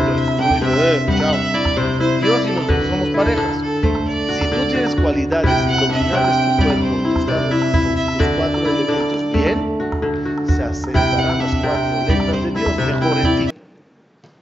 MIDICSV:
0, 0, Header, 1, 4, 480
1, 0, Start_track
1, 0, Tempo, 458716
1, 2811, Time_signature, 12, 3, 24, 8
1, 14131, End_track
2, 0, Start_track
2, 0, Title_t, "Fiddle"
2, 0, Program_c, 0, 110
2, 0, Note_on_c, 0, 72, 86
2, 184, Note_on_c, 0, 76, 94
2, 199, Note_off_c, 0, 72, 0
2, 414, Note_off_c, 0, 76, 0
2, 420, Note_on_c, 0, 79, 88
2, 639, Note_off_c, 0, 79, 0
2, 656, Note_on_c, 0, 76, 95
2, 1100, Note_off_c, 0, 76, 0
2, 1143, Note_on_c, 0, 78, 86
2, 1388, Note_on_c, 0, 76, 93
2, 1403, Note_off_c, 0, 78, 0
2, 1620, Note_on_c, 0, 74, 89
2, 1636, Note_off_c, 0, 76, 0
2, 1851, Note_on_c, 0, 72, 79
2, 1867, Note_off_c, 0, 74, 0
2, 2083, Note_off_c, 0, 72, 0
2, 2089, Note_on_c, 0, 72, 84
2, 2313, Note_off_c, 0, 72, 0
2, 2331, Note_on_c, 0, 74, 86
2, 2554, Note_off_c, 0, 74, 0
2, 2572, Note_on_c, 0, 69, 81
2, 2817, Note_on_c, 0, 71, 82
2, 2833, Note_off_c, 0, 69, 0
2, 3294, Note_off_c, 0, 71, 0
2, 3307, Note_on_c, 0, 69, 81
2, 3746, Note_off_c, 0, 69, 0
2, 3787, Note_on_c, 0, 69, 76
2, 4020, Note_on_c, 0, 72, 77
2, 4036, Note_off_c, 0, 69, 0
2, 4256, Note_off_c, 0, 72, 0
2, 4261, Note_on_c, 0, 74, 79
2, 5174, Note_off_c, 0, 74, 0
2, 5714, Note_on_c, 0, 79, 103
2, 5927, Note_off_c, 0, 79, 0
2, 5947, Note_on_c, 0, 78, 99
2, 6163, Note_off_c, 0, 78, 0
2, 6189, Note_on_c, 0, 76, 89
2, 6431, Note_on_c, 0, 79, 106
2, 6447, Note_off_c, 0, 76, 0
2, 6915, Note_on_c, 0, 74, 90
2, 6931, Note_off_c, 0, 79, 0
2, 7135, Note_off_c, 0, 74, 0
2, 7141, Note_on_c, 0, 72, 87
2, 7620, Note_on_c, 0, 74, 79
2, 7636, Note_off_c, 0, 72, 0
2, 7861, Note_on_c, 0, 76, 87
2, 7877, Note_off_c, 0, 74, 0
2, 8323, Note_off_c, 0, 76, 0
2, 8329, Note_on_c, 0, 76, 82
2, 8573, Note_on_c, 0, 74, 75
2, 8588, Note_off_c, 0, 76, 0
2, 10013, Note_off_c, 0, 74, 0
2, 11458, Note_on_c, 0, 79, 100
2, 11701, Note_on_c, 0, 78, 90
2, 11717, Note_off_c, 0, 79, 0
2, 11933, Note_on_c, 0, 76, 84
2, 11948, Note_off_c, 0, 78, 0
2, 12173, Note_on_c, 0, 79, 86
2, 12189, Note_off_c, 0, 76, 0
2, 12656, Note_on_c, 0, 74, 81
2, 12671, Note_off_c, 0, 79, 0
2, 12890, Note_off_c, 0, 74, 0
2, 12896, Note_on_c, 0, 72, 82
2, 13003, Note_off_c, 0, 72, 0
2, 13140, Note_on_c, 0, 76, 85
2, 13360, Note_off_c, 0, 76, 0
2, 13381, Note_on_c, 0, 76, 85
2, 13487, Note_off_c, 0, 76, 0
2, 13613, Note_on_c, 0, 79, 83
2, 13858, Note_on_c, 0, 74, 81
2, 13874, Note_off_c, 0, 79, 0
2, 14091, Note_off_c, 0, 74, 0
2, 14097, Note_on_c, 0, 76, 86
2, 14131, Note_off_c, 0, 76, 0
2, 14131, End_track
3, 0, Start_track
3, 0, Title_t, "Kora"
3, 0, Program_c, 1, 46
3, 0, Note_on_c, 1, 48, 80
3, 0, Note_on_c, 1, 57, 67
3, 0, Note_on_c, 1, 62, 69
3, 0, Note_on_c, 1, 64, 70
3, 0, Note_on_c, 1, 69, 64
3, 404, Note_off_c, 1, 62, 0
3, 408, Note_on_c, 1, 62, 57
3, 587, Note_off_c, 1, 69, 0
3, 632, Note_off_c, 1, 48, 0
3, 643, Note_on_c, 1, 48, 77
3, 648, Note_on_c, 1, 60, 63
3, 1057, Note_off_c, 1, 57, 0
3, 1127, Note_on_c, 1, 55, 72
3, 1572, Note_off_c, 1, 64, 0
3, 1610, Note_on_c, 1, 64, 59
3, 1837, Note_off_c, 1, 48, 0
3, 1850, Note_on_c, 1, 48, 72
3, 2089, Note_off_c, 1, 64, 0
3, 2093, Note_on_c, 1, 64, 63
3, 2165, Note_off_c, 1, 62, 0
3, 2323, Note_off_c, 1, 64, 0
3, 2327, Note_on_c, 1, 64, 69
3, 2532, Note_off_c, 1, 60, 0
3, 2809, Note_on_c, 1, 50, 79
3, 2811, Note_on_c, 1, 66, 73
3, 2863, Note_off_c, 1, 48, 0
3, 2863, Note_off_c, 1, 55, 0
3, 3282, Note_off_c, 1, 64, 0
3, 3286, Note_on_c, 1, 64, 60
3, 3516, Note_off_c, 1, 50, 0
3, 3528, Note_on_c, 1, 50, 70
3, 3531, Note_on_c, 1, 62, 64
3, 4007, Note_on_c, 1, 57, 71
3, 4341, Note_off_c, 1, 66, 0
3, 4486, Note_on_c, 1, 66, 60
3, 4713, Note_off_c, 1, 50, 0
3, 4726, Note_on_c, 1, 50, 72
3, 4926, Note_off_c, 1, 64, 0
3, 4963, Note_off_c, 1, 66, 0
3, 4967, Note_on_c, 1, 66, 69
3, 5202, Note_off_c, 1, 66, 0
3, 5206, Note_on_c, 1, 66, 77
3, 5288, Note_off_c, 1, 62, 0
3, 5686, Note_on_c, 1, 64, 77
3, 5688, Note_on_c, 1, 48, 86
3, 5744, Note_off_c, 1, 50, 0
3, 6097, Note_off_c, 1, 57, 0
3, 6167, Note_on_c, 1, 62, 62
3, 6396, Note_off_c, 1, 48, 0
3, 6408, Note_on_c, 1, 48, 77
3, 6412, Note_on_c, 1, 60, 61
3, 6736, Note_off_c, 1, 66, 0
3, 6891, Note_on_c, 1, 55, 76
3, 7326, Note_off_c, 1, 64, 0
3, 7372, Note_on_c, 1, 64, 59
3, 7601, Note_off_c, 1, 48, 0
3, 7613, Note_on_c, 1, 48, 73
3, 7855, Note_off_c, 1, 64, 0
3, 7859, Note_on_c, 1, 64, 68
3, 7924, Note_off_c, 1, 62, 0
3, 8092, Note_off_c, 1, 64, 0
3, 8096, Note_on_c, 1, 64, 80
3, 8295, Note_off_c, 1, 60, 0
3, 8576, Note_on_c, 1, 50, 85
3, 8580, Note_on_c, 1, 66, 68
3, 8625, Note_off_c, 1, 48, 0
3, 8625, Note_off_c, 1, 55, 0
3, 9050, Note_off_c, 1, 64, 0
3, 9054, Note_on_c, 1, 64, 62
3, 9283, Note_off_c, 1, 50, 0
3, 9295, Note_on_c, 1, 50, 77
3, 9297, Note_on_c, 1, 62, 62
3, 9773, Note_on_c, 1, 57, 76
3, 10110, Note_off_c, 1, 66, 0
3, 10253, Note_on_c, 1, 66, 60
3, 10475, Note_off_c, 1, 50, 0
3, 10488, Note_on_c, 1, 50, 69
3, 10694, Note_off_c, 1, 64, 0
3, 10725, Note_off_c, 1, 66, 0
3, 10729, Note_on_c, 1, 66, 61
3, 10967, Note_off_c, 1, 66, 0
3, 10971, Note_on_c, 1, 66, 64
3, 11054, Note_off_c, 1, 62, 0
3, 11449, Note_on_c, 1, 48, 82
3, 11450, Note_on_c, 1, 64, 68
3, 11506, Note_off_c, 1, 50, 0
3, 11863, Note_off_c, 1, 57, 0
3, 11928, Note_on_c, 1, 62, 62
3, 12162, Note_off_c, 1, 48, 0
3, 12173, Note_on_c, 1, 48, 71
3, 12175, Note_on_c, 1, 60, 57
3, 12501, Note_off_c, 1, 66, 0
3, 12656, Note_on_c, 1, 55, 70
3, 13090, Note_off_c, 1, 64, 0
3, 13138, Note_on_c, 1, 64, 61
3, 13362, Note_off_c, 1, 48, 0
3, 13375, Note_on_c, 1, 48, 74
3, 13614, Note_off_c, 1, 64, 0
3, 13618, Note_on_c, 1, 64, 61
3, 13686, Note_off_c, 1, 62, 0
3, 13855, Note_off_c, 1, 64, 0
3, 13860, Note_on_c, 1, 64, 77
3, 14058, Note_off_c, 1, 60, 0
3, 14131, Note_off_c, 1, 48, 0
3, 14131, Note_off_c, 1, 55, 0
3, 14131, Note_off_c, 1, 64, 0
3, 14131, End_track
4, 0, Start_track
4, 0, Title_t, "Calabash"
4, 291, Note_on_c, 9, 38, 46
4, 396, Note_off_c, 9, 38, 0
4, 526, Note_on_c, 9, 36, 50
4, 526, Note_on_c, 9, 38, 20
4, 631, Note_off_c, 9, 36, 0
4, 631, Note_off_c, 9, 38, 0
4, 767, Note_on_c, 9, 38, 45
4, 872, Note_off_c, 9, 38, 0
4, 1127, Note_on_c, 9, 36, 53
4, 1231, Note_off_c, 9, 36, 0
4, 1254, Note_on_c, 9, 38, 46
4, 1359, Note_off_c, 9, 38, 0
4, 1612, Note_on_c, 9, 38, 20
4, 1717, Note_off_c, 9, 38, 0
4, 1729, Note_on_c, 9, 36, 52
4, 1729, Note_on_c, 9, 38, 49
4, 1834, Note_off_c, 9, 36, 0
4, 1834, Note_off_c, 9, 38, 0
4, 2452, Note_on_c, 9, 38, 21
4, 2556, Note_off_c, 9, 38, 0
4, 2694, Note_on_c, 9, 38, 50
4, 2799, Note_off_c, 9, 38, 0
4, 2818, Note_on_c, 9, 36, 57
4, 2923, Note_off_c, 9, 36, 0
4, 3411, Note_on_c, 9, 36, 49
4, 3411, Note_on_c, 9, 38, 19
4, 3516, Note_off_c, 9, 36, 0
4, 3516, Note_off_c, 9, 38, 0
4, 3652, Note_on_c, 9, 38, 42
4, 3757, Note_off_c, 9, 38, 0
4, 4010, Note_on_c, 9, 36, 56
4, 4115, Note_off_c, 9, 36, 0
4, 4133, Note_on_c, 9, 38, 47
4, 4238, Note_off_c, 9, 38, 0
4, 4498, Note_on_c, 9, 38, 22
4, 4603, Note_off_c, 9, 38, 0
4, 4618, Note_on_c, 9, 36, 50
4, 4618, Note_on_c, 9, 38, 48
4, 4723, Note_off_c, 9, 36, 0
4, 4723, Note_off_c, 9, 38, 0
4, 5092, Note_on_c, 9, 38, 44
4, 5197, Note_off_c, 9, 38, 0
4, 5211, Note_on_c, 9, 36, 63
4, 5316, Note_off_c, 9, 36, 0
4, 5336, Note_on_c, 9, 38, 18
4, 5441, Note_off_c, 9, 38, 0
4, 5570, Note_on_c, 9, 38, 49
4, 5675, Note_off_c, 9, 38, 0
4, 5689, Note_on_c, 9, 36, 57
4, 5794, Note_off_c, 9, 36, 0
4, 6051, Note_on_c, 9, 38, 51
4, 6156, Note_off_c, 9, 38, 0
4, 6290, Note_on_c, 9, 36, 47
4, 6290, Note_on_c, 9, 38, 19
4, 6394, Note_off_c, 9, 36, 0
4, 6394, Note_off_c, 9, 38, 0
4, 6533, Note_on_c, 9, 38, 47
4, 6637, Note_off_c, 9, 38, 0
4, 6892, Note_on_c, 9, 36, 55
4, 6997, Note_off_c, 9, 36, 0
4, 7011, Note_on_c, 9, 38, 49
4, 7116, Note_off_c, 9, 38, 0
4, 7372, Note_on_c, 9, 38, 21
4, 7477, Note_off_c, 9, 38, 0
4, 7490, Note_on_c, 9, 36, 46
4, 7490, Note_on_c, 9, 38, 49
4, 7595, Note_off_c, 9, 36, 0
4, 7595, Note_off_c, 9, 38, 0
4, 7971, Note_on_c, 9, 38, 48
4, 8076, Note_off_c, 9, 38, 0
4, 8096, Note_on_c, 9, 36, 63
4, 8201, Note_off_c, 9, 36, 0
4, 8214, Note_on_c, 9, 38, 20
4, 8319, Note_off_c, 9, 38, 0
4, 8457, Note_on_c, 9, 38, 46
4, 8561, Note_off_c, 9, 38, 0
4, 8581, Note_on_c, 9, 36, 52
4, 8685, Note_off_c, 9, 36, 0
4, 8702, Note_on_c, 9, 38, 19
4, 8807, Note_off_c, 9, 38, 0
4, 8939, Note_on_c, 9, 38, 50
4, 9044, Note_off_c, 9, 38, 0
4, 9062, Note_on_c, 9, 38, 17
4, 9167, Note_off_c, 9, 38, 0
4, 9423, Note_on_c, 9, 38, 49
4, 9527, Note_off_c, 9, 38, 0
4, 9781, Note_on_c, 9, 36, 60
4, 9886, Note_off_c, 9, 36, 0
4, 9906, Note_on_c, 9, 38, 49
4, 10011, Note_off_c, 9, 38, 0
4, 10384, Note_on_c, 9, 36, 46
4, 10384, Note_on_c, 9, 38, 45
4, 10488, Note_off_c, 9, 36, 0
4, 10488, Note_off_c, 9, 38, 0
4, 10502, Note_on_c, 9, 38, 21
4, 10607, Note_off_c, 9, 38, 0
4, 10738, Note_on_c, 9, 38, 20
4, 10842, Note_off_c, 9, 38, 0
4, 10858, Note_on_c, 9, 38, 44
4, 10962, Note_off_c, 9, 38, 0
4, 10978, Note_on_c, 9, 36, 61
4, 11083, Note_off_c, 9, 36, 0
4, 11341, Note_on_c, 9, 38, 46
4, 11446, Note_off_c, 9, 38, 0
4, 11462, Note_on_c, 9, 36, 58
4, 11566, Note_off_c, 9, 36, 0
4, 11818, Note_on_c, 9, 38, 51
4, 11923, Note_off_c, 9, 38, 0
4, 12059, Note_on_c, 9, 36, 47
4, 12059, Note_on_c, 9, 38, 19
4, 12163, Note_off_c, 9, 36, 0
4, 12163, Note_off_c, 9, 38, 0
4, 12294, Note_on_c, 9, 38, 48
4, 12399, Note_off_c, 9, 38, 0
4, 12647, Note_on_c, 9, 36, 61
4, 12752, Note_off_c, 9, 36, 0
4, 12765, Note_on_c, 9, 38, 45
4, 12869, Note_off_c, 9, 38, 0
4, 13129, Note_on_c, 9, 38, 21
4, 13233, Note_off_c, 9, 38, 0
4, 13249, Note_on_c, 9, 36, 48
4, 13249, Note_on_c, 9, 38, 44
4, 13354, Note_off_c, 9, 36, 0
4, 13354, Note_off_c, 9, 38, 0
4, 13726, Note_on_c, 9, 38, 42
4, 13831, Note_off_c, 9, 38, 0
4, 13845, Note_on_c, 9, 36, 58
4, 13950, Note_off_c, 9, 36, 0
4, 13969, Note_on_c, 9, 38, 21
4, 14074, Note_off_c, 9, 38, 0
4, 14131, End_track
0, 0, End_of_file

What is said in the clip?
uno dice, eh, chao. Dios y nosotros somos parejas. Si tú tienes cualidades y dominates tu cuerpo y tus, tus, cuatro elementos bien, se asentarán las cuatro letras de Dios mejor en ti.